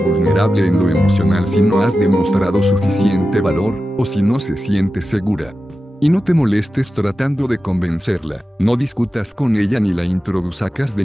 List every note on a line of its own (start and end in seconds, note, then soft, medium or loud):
0.00 0.23 G2 medium
0.00 0.16 D3 soft
0.00 0.27 G3 soft
0.00 0.25 C5 medium
0.05 0.27 G4 medium
0.26 0.94 G#2 medium
0.26 0.93 A#4 medium
0.49 0.72 C4 soft
0.73 0.94 C4 soft
0.73 0.95 D#4 soft
0.95 2.53 G2 medium
0.95 1.50 C5 medium
1.22 1.72 G3 soft
1.47 1.99 C4 soft
1.53 1.71 G#4 medium
1.72 2.26 G3 soft
1.72 1.92 A#4 medium
1.93 2.12 G#4 medium
2.01 2.57 C4 soft
2.13 2.54 A#4 medium
2.27 2.56 G3 soft
2.55 3.48 G2 medium
2.55 3.47 B4 medium
2.82 7.69 C3 soft
2.88 3.16 D4 soft
2.99 7.86 G3 soft
3.16 3.48 D4 soft
3.16 3.20 D#4 soft
3.16 3.33 F4 soft
3.34 8.21 G4 soft
3.50 8.38 C5 soft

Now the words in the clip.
vulnerable en lo emocional si no has demostrado suficiente valor, o si no se siente segura. Y no te molestes tratando de convencerla, no discutas con ella ni la introduzcas de